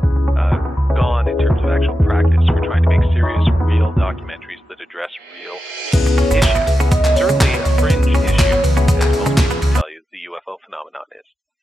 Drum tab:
CC |----------------|----------------|----------------|x---------------|
HH |x-x-x-x-x-x-x-x-|x-x-x-x-x-x-x-x-|----------------|x-o-x-o-x-o-x-o-|
SH |----------------|----------------|----------------|xxxxxxxxxxxxxxxx|
CP |----x-------x---|----x-------x---|----------------|----x----x--x---|
SD |----o-------o---|----o-------o---|o---------------|----o-------o---|
BD |o---o---o---o---|o---o---o---o---|o---------------|o---o---o---o---|

CC |----------------|
HH |x-o-x-o-x-o-x-o-|
SH |xxxxxxxxxxxxxxxx|
CP |----x----x--x---|
SD |----o-------o---|
BD |o---o---o---o---|